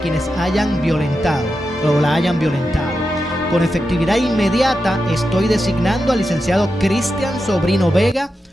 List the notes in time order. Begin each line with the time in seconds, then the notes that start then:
Already playing: C2 C3 C4 D4 D#4 C5
0.06 D4 C5 G5
0.28 D4
0.32 C6
0.51 C4 D#4 C5 G5
0.73 A#3 D#5
0.95 F1 F2 A3 C5 D5 F5
1.21 F5
1.44 C4 C5 A5
1.68 C6
1.92 A#3 F4 C5 A5
2.18 F5
2.39 D#4 F4 C5
2.65 F5
2.85 C4 A#4 C5 A5
3.09 C6
3.30 F4 A4 C5 A5
3.53 F5
3.75 A#1 A#2 D4 A#4
4.00 D5
4.20 A#3 G4 D5 F5
4.42 A#5
4.64 F4 A4 D5 F5
4.89 D5
5.09 F4 A#4 D5
5.31 D5
5.55 A#3 C5 D5 F5
5.77 A#5
5.98 C4 F4 D5 F5
6.22 D5
6.44 G1 G2 D4 A4 G5
6.67 D5
6.92 G3 A#4 D5 G5
7.16 A5
7.42 G4 C5 D5 G5
7.66 D5
7.90 G4 A4 D5